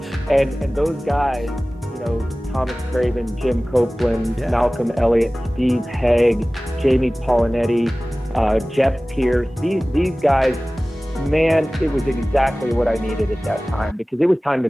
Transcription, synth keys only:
0.00 0.23 B3 medium
0.00 0.23 D#4 medium
0.00 0.23 F#4 medium
0.00 0.23 A#4 medium
0.27 0.33 B3 medium
0.27 0.33 D#4 medium
0.27 0.33 F#4 medium
0.27 0.33 A#4 loud
0.75 1.07 B3 medium
0.75 1.07 D#4 medium
0.75 1.07 F#4 medium
0.75 1.07 A#4 medium
1.10 1.18 B3 medium
1.10 1.18 D#4 medium
1.10 1.18 F#4 medium
1.10 1.18 A#4 medium
1.48 1.57 B3 medium
1.48 1.57 D#4 medium
1.48 1.57 F#4 medium
1.48 1.58 A#4 loud
1.83 2.17 B3 medium
1.83 2.17 D#4 medium
1.83 2.17 F#4 medium
1.83 2.17 A#4 medium
2.20 2.26 B3 medium
2.20 2.26 D#4 medium
2.20 2.26 F#4 medium
2.20 2.26 A#4 loud
2.69 3.01 B3 medium
2.69 3.01 D#4 medium
2.69 3.01 F#4 medium
2.69 3.01 A#4 loud
3.03 3.11 B3 medium
3.03 3.11 E4 medium
3.03 3.11 F#4 medium
3.03 3.11 G#4 medium
3.41 3.51 B3 medium
3.41 3.51 E4 medium
3.41 3.51 F#4 medium
3.41 3.51 G#4 medium
3.76 4.10 B3 medium
3.76 4.10 E4 medium
3.76 4.10 F#4 medium
3.76 4.10 G#4 medium
4.13 4.20 B3 medium
4.13 4.20 E4 medium
4.13 4.20 F#4 medium
4.13 4.20 G#4 loud
4.62 4.94 B3 medium
4.62 4.94 E4 medium
4.62 4.94 F#4 medium
4.62 4.94 G#4 medium
4.97 5.05 B3 medium
4.97 5.05 E4 medium
4.97 5.05 F#4 medium
4.97 5.05 G#4 medium
5.34 5.44 B3 medium
5.34 5.44 E4 medium
5.34 5.44 F#4 medium
5.34 5.44 G#4 loud
5.69 6.04 B3 medium
5.69 6.04 E4 medium
5.69 6.04 F#4 medium
5.69 6.04 G#4 medium
6.07 6.13 B3 medium
6.07 6.13 E4 medium
6.07 6.13 F#4 medium
6.07 6.13 G#4 loud
6.56 6.88 B3 medium
6.56 6.88 E4 medium
6.56 6.88 F#4 medium
6.56 6.88 G#4 medium
6.90 6.98 B3 medium
6.90 6.98 E4 medium
6.90 6.98 F#4 medium
6.90 6.98 G#4 medium
7.28 7.38 B3 medium
7.28 7.38 E4 medium
7.28 7.38 F#4 medium
7.28 7.38 G#4 medium
7.63 7.98 B3 medium
7.63 7.98 E4 medium
7.63 7.98 F#4 medium
7.63 7.98 G#4 medium
8.00 8.07 B3 medium
8.00 8.07 E4 medium
8.00 8.07 F#4 medium
8.00 8.07 G#4 loud
8.49 8.81 B3 medium
8.49 8.81 E4 medium
8.49 8.81 F#4 medium
8.49 8.81 G#4 medium
8.84 8.92 B3 medium
8.84 8.92 E4 medium
8.84 8.92 F#4 medium
8.84 8.92 G#4 medium
9.22 9.32 B3 medium
9.22 9.32 E4 medium
9.22 9.32 F#4 medium
9.22 9.32 G#4 loud
9.57 9.91 B3 medium
9.57 9.91 E4 medium
9.57 9.91 F#4 medium
9.57 9.91 G#4 medium
9.94 10.01 B3 medium
9.94 10.00 E4 medium
9.94 10.01 F#4 medium
9.94 10.00 G#4 loud
10.42 10.75 B3 medium
10.42 10.75 E4 medium
10.42 10.75 F#4 medium
10.42 10.75 G#4 loud
10.78 10.85 B3 medium
10.78 10.85 D#4 medium
10.78 10.85 F#4 medium
10.78 10.85 A#4 medium
11.15 11.25 B3 medium
11.15 11.25 D#4 medium
11.15 11.25 F#4 medium
11.15 11.25 A#4 loud
11.50 11.85 B3 medium
11.50 11.85 D#4 medium
11.50 11.84 F#4 medium
11.50 11.85 A#4 medium
11.87 11.94 B3 medium
11.87 11.94 D#4 medium
11.87 11.94 F#4 medium
11.87 11.94 A#4 loud
12.36 12.69 B3 medium
12.36 12.69 D#4 medium
12.36 12.69 F#4 medium
12.36 12.69 A#4 medium
12.71 12.79 B3 medium
12.71 12.79 D#4 medium
12.71 12.79 F#4 medium
12.71 12.79 A#4 medium
13.09 13.19 B3 medium
13.09 13.19 D#4 medium
13.09 13.19 F#4 medium
13.09 13.19 A#4 loud
13.44 13.78 B3 medium
13.44 13.78 D#4 medium
13.44 13.78 F#4 medium
13.44 13.78 A#4 medium
13.82 13.88 B3 medium
13.82 13.88 D#4 medium
13.82 13.88 F#4 medium
13.82 13.88 A#4 loud

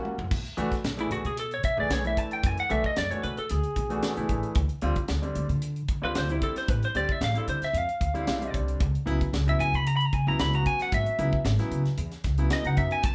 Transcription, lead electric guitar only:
1.01 1.12 E4 medium
1.12 1.25 F#4 medium
1.26 1.38 G#4 medium
1.40 1.52 A4 medium
1.54 1.64 C#5 medium
1.65 1.78 E5 medium
1.80 1.91 D5 medium
1.93 2.05 C#5 medium
2.07 2.18 E5 medium
2.18 2.31 A5 medium
2.33 2.46 G5 medium
2.46 2.59 G#5 medium
2.60 2.71 F#5 medium
2.71 2.84 E5 medium
2.86 2.97 D#5 medium
2.98 3.12 D5 medium
3.12 3.23 C#5 medium
3.24 3.37 B4 medium
3.38 3.51 A4 medium
3.51 4.57 G#4 medium
6.05 6.16 B4 medium
6.18 6.31 C5 medium
6.32 6.43 E4 medium
6.43 6.56 A4 medium
6.58 6.71 C5 medium
6.71 6.83 B4 medium
6.85 6.96 C5 medium
6.97 7.12 D5 medium
7.12 7.23 E5 medium
7.24 7.37 F5 medium
7.38 7.49 A4 medium
7.49 7.62 C5 medium
7.64 7.78 E5 medium
7.78 8.56 F5 medium
9.49 9.61 E5 medium
9.60 9.75 G#5 medium
9.75 9.87 B5 medium
9.87 9.96 A#5 medium
9.97 10.05 B5 medium
10.05 10.14 A#5 medium
10.14 10.27 G#5 medium
10.28 10.40 A#5 medium
10.40 10.54 B5 loud
10.55 10.66 A#5 medium
10.67 10.80 G#5 medium
10.82 10.93 F#5 medium
10.94 11.43 E5 medium
12.53 12.66 D#5 medium
12.67 12.77 F#5 medium
12.78 12.91 E5 medium
12.92 13.04 G#5 medium
13.05 13.14 A5 loud

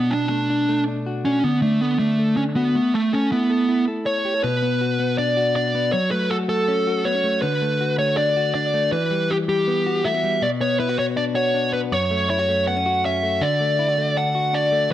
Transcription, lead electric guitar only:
0.00 0.13 B3 medium
0.11 0.28 D4 medium
0.29 0.83 D4 medium
1.25 1.44 C#4 loud
1.44 1.62 B3 loud
1.62 1.81 A3 medium
1.81 1.99 B3 loud
1.99 2.36 A3 medium
2.37 2.42 C#4 loud
2.56 2.94 B3 loud
2.94 3.13 A3 medium
3.13 3.31 C#4 medium
3.32 3.84 B3 medium
4.06 4.43 C#5 medium
4.43 5.18 B4 loud
5.18 5.55 D5 medium
5.56 5.91 D5 medium
5.92 6.11 C#5 medium
6.11 6.31 B4 medium
6.30 6.35 A4 loud
6.49 7.07 A4 medium
7.05 7.41 C#5 loud
7.42 7.95 B4 loud
7.99 8.16 C#5 medium
8.17 8.52 D5 medium
8.54 8.89 D5 loud
8.92 9.31 B4 loud
9.30 9.35 G4 medium
9.49 10.07 G4 medium
10.05 10.44 E5 loud
10.43 10.48 D5 loud
10.61 10.79 C#5 loud
10.80 10.99 B4 medium
10.99 11.04 C#5 medium
11.17 11.22 D5 loud
11.35 11.73 C#5 loud
11.73 11.78 B4 loud
11.92 12.29 C#5 loud
12.30 12.64 C#5 medium
12.67 13.05 F#5 loud
13.05 13.43 E5 loud
13.43 14.19 D5 loud
14.17 14.55 F#5 loud
14.54 14.89 D5 loud

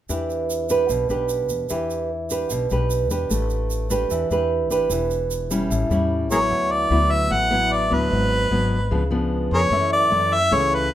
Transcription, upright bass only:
0.09 0.86 E2 medium
0.89 1.08 B1 medium
1.09 1.50 B1 medium
1.50 1.69 E2 medium
1.71 2.46 E2 medium
2.51 2.69 B1 medium
2.71 3.11 B1 medium
3.11 3.29 E2 medium
3.31 4.06 A1 medium
4.11 4.29 E2 medium
4.30 4.70 E2 medium
4.70 4.89 A1 medium
4.90 5.66 E1 medium
5.70 5.89 A1 medium
5.90 6.31 E2 medium
6.31 6.49 A1 medium
6.51 6.88 D2 medium
6.90 7.28 D2 medium
7.31 7.87 A1 medium
7.91 8.10 D2 medium
8.11 8.48 G#1 medium
8.51 8.88 G#1 medium
8.91 9.47 C#2 medium
9.51 9.70 F2 medium
9.71 10.08 F#2 medium
10.10 10.48 F#2 medium
10.51 10.94 C#2 medium

